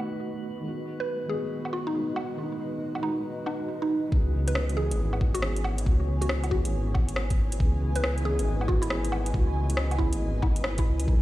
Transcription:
Already playing: felt piano D#3 A3 B3 D#4 F#4, ambient pad A3 F#4 B4 D#5, synth texture B3 B4, synth pluck F#4
0.59 felt piano D#3 G#3, ambient pad G#3 F#4 D#5
0.65 felt piano B3 F#4
1.00 synth pluck B4
1.26 felt piano D#3 G#3, synth pluck G#4
1.31 felt piano B3 F#4
1.65 low woodblock
1.73 synth pluck F#4
1.87 synth pluck D#4
1.93 felt piano D#3 G#3 B3 F#4
2.16 low woodblock
2.34 felt piano D#3 G#3
2.40 felt piano B3 D#4
2.95 low woodblock
2.99 felt piano D#3 G#3, synth pluck D#4
3.04 felt piano B3 F#4
3.46 synth pluck D#4, low woodblock
3.82 synth pluck D#4
4.08 felt piano E3 B3, ambient pad E4 B4 C#5 G#5
4.12 detuned saw bass C#2, felt piano C#4 G#4, kick
4.48 synth pluck B4, closed hi-hat
4.55 cross-stick
4.69 felt piano E3, closed hi-hat
4.76 felt piano B3 C#4, synth pluck G#4
4.81 felt piano G#4
4.91 detuned saw bass G#1, closed hi-hat
5.13 low woodblock
5.21 kick
5.34 synth pluck F#4, closed hi-hat
5.40 felt piano E3 B3 C#4, cross-stick
5.45 felt piano G#4
5.56 closed hi-hat
5.64 low woodblock
5.78 felt piano E3, closed hi-hat
5.85 detuned saw bass C#2, felt piano B3 C#4, kick
5.90 felt piano F#4
6.21 synth pluck F#4, closed hi-hat
6.29 cross-stick
6.44 felt piano E3, closed hi-hat, low woodblock
6.50 felt piano B3 C#4, synth pluck F#4, kick
6.55 felt piano G#4
6.65 detuned saw bass G#1, closed hi-hat
6.94 kick, low woodblock
7.09 closed hi-hat
7.16 cross-stick
7.30 kick, closed hi-hat
7.52 closed hi-hat
7.56 detuned saw bass C#2, felt piano E3 B3, ambient pad D#5, kick
7.62 felt piano C#4 G#4
7.96 synth pluck B4, closed hi-hat
8.04 cross-stick
8.18 closed hi-hat
8.22 felt piano E3 B3, synth pluck G#4
8.27 felt piano C#4 G#4
8.39 detuned saw bass G#1, closed hi-hat
8.61 low woodblock
8.68 synth pluck F#4, kick
8.82 synth pluck E4, closed hi-hat
8.88 felt piano E3 B3 C#4 G#4, cross-stick
9.05 closed hi-hat
9.12 low woodblock
9.26 closed hi-hat
9.31 detuned saw bass C#2, felt piano E3 B3, kick
9.36 felt piano C#4 F#4
9.70 closed hi-hat
9.77 cross-stick
9.91 closed hi-hat, low woodblock
9.96 felt piano E3 B3, synth pluck E4, kick
10.01 felt piano C#4 G#4
10.13 detuned saw bass G#1, closed hi-hat
10.42 synth pluck E4, kick, low woodblock
10.56 closed hi-hat
10.64 cross-stick
10.78 synth pluck E4, kick, closed hi-hat
10.86 detuned saw bass C#2
11.00 closed hi-hat
11.04 felt piano F#3 B3
11.08 detuned saw bass B1, felt piano D#4, ambient pad F#4 F#5, kick
11.12 felt piano A4

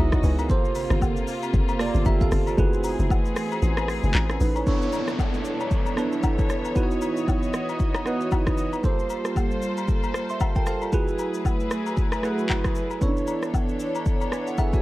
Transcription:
Already playing: log drum bass C#2, string section E3 B3 F#4 D#5, tine electric piano B3 D#4 E4 F#4 C#5 E5
0.00 tine electric piano G#4
0.12 kick, cross-stick, shaker
0.23 log drum bass C#2, tine electric piano B4 G#5, open hi-hat, shaker
0.38 tine electric piano A#4 F#5, high agogo, shaker
0.49 log drum bass G1, string section C3 A#3 C4 F4, tine electric piano A#3 F4 G4 A4 C5, kick, shaker
0.65 shaker
0.75 open hi-hat, high agogo, shaker
0.90 log drum bass G1, cross-stick, shaker
1.02 kick, low woodblock, shaker
1.17 shaker
1.27 open hi-hat, shaker
1.43 high agogo, shaker
1.54 log drum bass F#1, kick, shaker
1.69 high agogo, shaker
1.79 tine electric piano A#3 F4 G4 A4 D5, cross-stick, open hi-hat, shaker
1.95 log drum bass G1, shaker
2.05 log drum bass G1, tine electric piano G4 E5, kick, high agogo, shaker
2.21 tine electric piano A4 F5, kick, shaker
2.32 log drum bass G1, cross-stick, open hi-hat, shaker
2.47 tine electric piano F4 D5, high agogo, shaker
2.57 log drum bass F#1, string section E3 B3 G#4, tine electric piano A3 E4 F#4 G#4 B4, kick, shaker
2.73 shaker
2.84 open hi-hat, high agogo, shaker
2.99 log drum bass F#1, shaker
3.10 kick, low woodblock, shaker
3.25 shaker
3.36 cross-stick, open hi-hat, shaker
3.52 high agogo, shaker
3.62 log drum bass A1, shaker
3.77 cross-stick, high agogo, shaker
3.88 cross-stick, open hi-hat, shaker
4.03 log drum bass F#1, shaker
4.14 log drum bass A1, clap, high agogo, shaker
4.30 tine electric piano C#4 A4, cross-stick, shaker
4.40 log drum bass A1, tine electric piano D#4 B4, open hi-hat, shaker
4.56 tine electric piano E4 C#5, high agogo, shaker
4.66 string section E3 B3 D4 A4 C#5, tine electric piano B3 D4 E4 A4 C#5, kick, downlifter, shaker
4.82 shaker
4.93 high agogo, shaker
5.08 cross-stick, shaker
5.19 kick, low woodblock, shaker
5.34 shaker
5.45 shaker
5.60 high agogo, shaker
5.71 kick, shaker
5.86 high agogo, shaker
5.96 tine electric piano B3 D4 E4 A4 B4, cross-stick, shaker
6.12 shaker
6.23 kick, high agogo, low woodblock, shaker
6.38 kick, shaker
6.49 cross-stick, shaker
6.64 high agogo, shaker
6.75 tine electric piano B3 D#4 E4 F#4 B4, string section F#4 D#5, kick, shaker
6.83 tine electric piano C#5
6.91 shaker
7.01 high agogo, shaker
7.17 shaker
7.28 kick, low woodblock, shaker
7.43 shaker
7.54 cross-stick, shaker
7.69 high agogo, shaker
7.80 kick, shaker
7.95 cross-stick, high agogo, shaker
8.05 tine electric piano B3 D#4 E4 F#4 B4, cross-stick, shaker
8.21 shaker
8.32 kick, high agogo, low woodblock, shaker
8.47 kick, cross-stick, shaker
8.58 shaker
8.73 high agogo, shaker
8.83 string section G3 A#3 F4 A4 C5, tine electric piano A#3 F4 G4 A4 C5, kick, shaker
8.99 shaker
9.10 high agogo, shaker
9.25 cross-stick, shaker
9.36 kick, low woodblock, shaker
9.51 shaker
9.62 shaker
9.78 high agogo, shaker
9.88 kick, shaker
10.03 high agogo, shaker
10.14 cross-stick, shaker
10.29 tine electric piano E5 C6, shaker
10.40 tine electric piano C5 A5, kick, high agogo, low woodblock, shaker
10.56 tine electric piano A#4 G5, kick, shaker
10.66 tine electric piano A4 F5, cross-stick, shaker
10.82 tine electric piano F4 D5, high agogo, shaker
10.92 string section F#3 A3 E4 G#4 B4, tine electric piano A3 E4 F#4 G#4 B4, kick, shaker
11.08 shaker
11.19 high agogo, shaker
11.34 shaker
11.45 kick, low woodblock, shaker
11.60 shaker
11.71 cross-stick, shaker
11.86 high agogo, shaker
11.97 kick, shaker
12.12 cross-stick, high agogo, shaker
12.22 tine electric piano A3 E4 F#4 G#4 B4, cross-stick, shaker
12.38 shaker
12.49 kick, clap, high agogo, low woodblock, shaker
12.64 kick, cross-stick, shaker
12.75 shaker
12.91 high agogo, shaker
13.01 string section E3 B3 D4 A4 C#5, tine electric piano B3 C#4 E4 A4 C#5, kick, shaker
13.07 tine electric piano D4
13.17 shaker
13.27 high agogo, shaker
13.43 cross-stick, shaker
13.54 kick, low woodblock, shaker
13.69 shaker
13.80 shaker
13.95 high agogo, shaker
14.06 kick, shaker
14.21 high agogo, shaker
14.32 tine electric piano B4 G#5, cross-stick, shaker
14.47 tine electric piano A4 F#5, shaker
14.58 tine electric piano G#4 E5, kick, high agogo, low woodblock, shaker
14.73 tine electric piano F#4 D5, kick, shaker

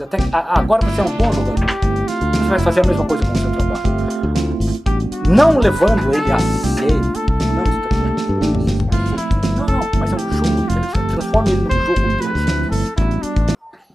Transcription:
0.18 fingered electric bass C2, tine electric piano G3 A#3 C4, trumpet G4, kick, snare
0.55 fingered electric bass C2, tine electric piano G3 A#3 C4, trumpet G4, kick
0.81 fingered electric bass G1, tine electric piano A3 C4 E4 F4, trumpet E4, kick, crash
0.95 closed hi-hat
1.07 trumpet D4, muted fingered electric bass stroke, closed hi-hat
1.20 fingered electric bass G1, kick, snare, closed hi-hat
1.32 tine electric piano A3 C4 E4 G4, snare, closed hi-hat
1.45 closed hi-hat
1.56 fingered electric bass F1, trumpet G4, kick, closed hi-hat
1.71 muted fingered electric bass stroke, closed hi-hat
1.82 fingered electric bass G1, tine electric piano A3 C4 E4 G4, kick, closed hi-hat
1.96 closed hi-hat
2.08 trumpet F4, snare, closed hi-hat
2.21 fingered electric bass D2, closed hi-hat
2.33 tine electric piano A3 C4 E4 F4, snare, closed hi-hat
2.46 closed hi-hat
2.58 fingered electric bass F1, trumpet E4, closed hi-hat
2.72 closed hi-hat
2.83 fingered electric bass G1, tine electric piano A3 C4 E4 G4, trumpet D4, kick, closed hi-hat
2.97 closed hi-hat
3.09 trumpet F4, muted fingered electric bass stroke, closed hi-hat
3.22 fingered electric bass G1, trumpet F4, kick, snare
3.34 tine electric piano A3 C4 F4 E5, snare, closed hi-hat
3.59 fingered electric bass F1, kick, closed hi-hat
3.73 muted fingered electric bass stroke, snare
3.84 fingered electric bass G1, tine electric piano A3 C4 G4 E5, kick, closed hi-hat
3.98 closed hi-hat
4.10 closed hi-hat
4.23 fingered electric bass D2
4.35 tine electric piano A3 C4 E4 F4, snare, closed hi-hat
4.60 fingered electric bass G#1, open hi-hat
4.75 closed hi-hat
4.86 fingered electric bass A1, tine electric piano G3 B3 D4 F#4, trumpet G4, kick, closed hi-hat
5.00 closed hi-hat
5.11 trumpet F#4, muted fingered electric bass stroke, closed hi-hat
5.25 fingered electric bass A1, kick, closed hi-hat
5.36 tine electric piano G3 B3 D4 F#4, snare, closed hi-hat
5.50 closed hi-hat
5.61 fingered electric bass G1, trumpet B4, kick, closed hi-hat
5.76 muted fingered electric bass stroke, closed hi-hat
5.87 fingered electric bass A1, tine electric piano G3 B3 D4 F#4, kick, closed hi-hat
6.01 closed hi-hat
6.13 trumpet A4, closed hi-hat
6.27 fingered electric bass A1, closed hi-hat
6.39 tine electric piano G3 B3 D4 F#4, snare, closed hi-hat
6.52 closed hi-hat
6.63 fingered electric bass C2, tine electric piano A3 A#3 D4 F4, trumpet G4, snare, closed hi-hat
6.77 closed hi-hat
6.89 fingered electric bass C2, trumpet F4, kick, closed hi-hat
7.03 closed hi-hat
7.15 trumpet A4, muted fingered electric bass stroke, closed hi-hat
7.28 fingered electric bass C2, trumpet A4, kick
7.40 tine electric piano A3 A#3 D4 E4, snare, closed hi-hat
7.65 fingered electric bass A#1, kick, closed hi-hat
7.79 muted fingered electric bass stroke
7.91 fingered electric bass C2, tine electric piano A3 A#3 D4 G4, kick, snare
8.17 snare
8.29 fingered electric bass G2
8.41 fingered electric bass A1, tine electric piano A3 A#3 D4 G4 D5, snare
8.55 mid tom
8.67 fingered electric bass G1, tine electric piano G5, snare
8.80 floor tom
8.92 fingered electric bass G1, tine electric piano F3 A3 C4 E4, trumpet F4, kick, closed hi-hat, crash
9.06 closed hi-hat
9.17 trumpet E4, muted fingered electric bass stroke, closed hi-hat
9.31 fingered electric bass G1, kick, closed hi-hat
9.43 tine electric piano F3 A3 C4 E4, snare, closed hi-hat
9.56 closed hi-hat
9.67 fingered electric bass F1, trumpet A4, kick, closed hi-hat
9.81 muted fingered electric bass stroke, closed hi-hat
9.93 fingered electric bass G1, tine electric piano F3 A3 C4 E4, kick, closed hi-hat
10.07 closed hi-hat
10.18 trumpet G4, closed hi-hat
10.32 fingered electric bass D2, closed hi-hat
10.44 tine electric piano F3 A3 C4 E4, snare, closed hi-hat
10.57 closed hi-hat
10.68 fingered electric bass F1, trumpet F4, closed hi-hat
10.83 closed hi-hat
10.94 fingered electric bass G1, tine electric piano F3 A3 C4 G4, trumpet A4, kick, closed hi-hat
11.09 closed hi-hat
11.19 trumpet G4, muted fingered electric bass stroke, closed hi-hat
11.34 fingered electric bass G1, kick
11.46 tine electric piano F3 A3 C4 G4, snare, closed hi-hat
11.69 fingered electric bass F1, trumpet C5, kick, closed hi-hat
11.84 muted fingered electric bass stroke
11.96 fingered electric bass G1, tine electric piano F3 A3 C4 G4, kick, closed hi-hat
12.10 closed hi-hat
12.20 trumpet B4, closed hi-hat
12.35 fingered electric bass D2
12.47 tine electric piano F3 A3 C4 E4, snare, closed hi-hat
12.70 fingered electric bass G1, trumpet A4, open hi-hat
12.86 closed hi-hat
12.96 fingered electric bass A1, tine electric piano G3 B3 D4 F#4, trumpet E4, kick, closed hi-hat
13.11 closed hi-hat
13.22 trumpet D4, muted fingered electric bass stroke, closed hi-hat
13.36 fingered electric bass A1, kick, closed hi-hat
13.48 tine electric piano G3 B3 D4 E4, snare, closed hi-hat

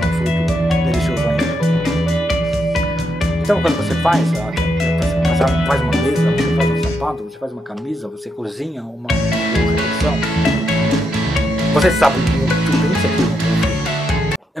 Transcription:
0.03 fingered electric bass E2, clean electric guitar E3 B3 D4 B4, kick, closed hi-hat
0.07 clean electric guitar G#4
0.26 clean electric guitar G#4 E5, closed hi-hat
0.48 clean electric guitar D4 D5, kick, closed hi-hat
0.60 fingered electric bass E2
0.70 clean electric guitar B3 C#5 F#5, kick, closed hi-hat
0.93 clean electric guitar G#4 B4 E5, kick, closed hi-hat
1.16 fingered electric bass D2, clean electric guitar B2 D5, closed hi-hat
1.38 fingered electric bass E2, clean electric guitar G#4 C#5 D5, snare, closed hi-hat
1.60 fingered electric bass E3, clean electric guitar D4 B4, closed hi-hat
1.74 fingered electric bass B1
1.83 clean electric guitar E3 G#4 D5, snare, closed hi-hat
1.95 fingered electric bass E2
2.06 clean electric guitar G#4 B4 D5, snare, closed hi-hat
2.29 clean electric guitar E3 G#4 D5, kick, closed hi-hat
2.52 clean electric guitar G#4, kick, closed hi-hat
2.75 clean electric guitar D4 B4, kick, closed hi-hat
2.98 fingered electric bass B1, clean electric guitar B3, kick, closed hi-hat
3.20 fingered electric bass E2, clean electric guitar G#4 D5, kick, snare, closed hi-hat
3.43 clean electric guitar B2 B4, closed hi-hat
3.55 fingered electric bass E2
3.65 clean electric guitar D5, closed hi-hat
3.69 snare
3.78 fingered electric bass G#2
3.87 fingered electric bass E2, clean electric guitar D4 B4, closed hi-hat
3.91 snare
4.08 clean electric guitar E3 D5
4.13 fingered electric bass E3, snare, closed hi-hat
4.33 fingered electric bass B1, clean electric guitar G#4, closed hi-hat
4.52 clean electric guitar E3 G#4
4.57 fingered electric bass E2, clean electric guitar B4, kick, closed hi-hat
4.77 clean electric guitar G#4 E5, snare, closed hi-hat
5.01 clean electric guitar D4 D5, kick, snare, closed hi-hat
5.15 fingered electric bass E2
5.23 clean electric guitar B3 C#5 F#5, kick, snare, closed hi-hat
5.47 clean electric guitar G#4 B4 E5, kick, closed hi-hat
5.68 fingered electric bass D2, clean electric guitar B2 B4, closed hi-hat
5.92 fingered electric bass E2, clean electric guitar D4 G#4 D5, snare, closed hi-hat
6.15 fingered electric bass E3, clean electric guitar D4 B4, closed hi-hat
6.28 fingered electric bass B1
6.38 clean electric guitar E3 D4 D5, snare, closed hi-hat
6.49 fingered electric bass E2
6.60 clean electric guitar D4 B4, closed hi-hat
6.83 kick, crash
9.10 fingered electric bass A1, clean electric guitar A2 C#5, kick, crash
9.32 overdriven electric guitar E3 A3 C#4 E4, clean electric guitar E4 E5, ride
9.55 fingered electric bass E2, clean electric guitar G#4, kick, ride
9.78 overdriven electric guitar E3 A3 C#4 E4, clean electric guitar B4 C#5, ride
10.00 clean electric guitar E3 G#4, kick, snare, ride
10.22 overdriven electric guitar E3 A3 C#4 E4, clean electric guitar E4 A4, ride
10.35 fingered electric bass E2
10.45 fingered electric bass C#2, clean electric guitar A3 E5, snare, ride
10.68 fingered electric bass A1, overdriven electric guitar E3 A3 C#4 E4, clean electric guitar G#4 C#5, snare, ride
10.81 fingered electric bass G#1
10.90 clean electric guitar A2, snare, ride
11.13 fingered electric bass A2, overdriven electric guitar E3 A3 C#4 E4, clean electric guitar E4, snare, ride
11.25 fingered electric bass C#2
11.36 clean electric guitar A2 C#5, kick, ride
11.58 fingered electric bass A1, overdriven electric guitar E3 A3 C#4 E4, clean electric guitar E4, ride
11.82 clean electric guitar G#4 B4, kick, ride
12.03 overdriven electric guitar E3 A3 C#4 E4, clean electric guitar C#5, ride
12.16 fingered electric bass A1
12.27 clean electric guitar E3, kick, ride
12.38 fingered electric bass A1
12.48 overdriven electric guitar E3 A3 C#4 E4, clean electric guitar B4, ride
12.52 clean electric guitar E4
12.72 clean electric guitar A3, snare, ride
12.94 fingered electric bass F#2, overdriven electric guitar E3 A3 C#4 E4, clean electric guitar G#4, ride
13.18 fingered electric bass A1, clean electric guitar A2, snare, ride
13.40 fingered electric bass A1, overdriven electric guitar E3 A3 C#4 E4, clean electric guitar E4, ride
13.63 fingered electric bass D2, clean electric guitar D3 C#5, kick, crash
13.85 overdriven electric guitar D3 A3 D4 F#4, clean electric guitar F#4 E5, ride
14.09 fingered electric bass A1, clean electric guitar G#4 A4, kick, ride
14.31 overdriven electric guitar D3 A3 D4 F#4, clean electric guitar A4, ride

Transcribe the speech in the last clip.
é um fruto delicioso ainda. Então, quando você faz, faz uma mesa, você faz um sapato, você faz uma camisa, você cozinha uma, uma boa refeição, você sabe muito bem se aquilo é um bom fruto ou não. É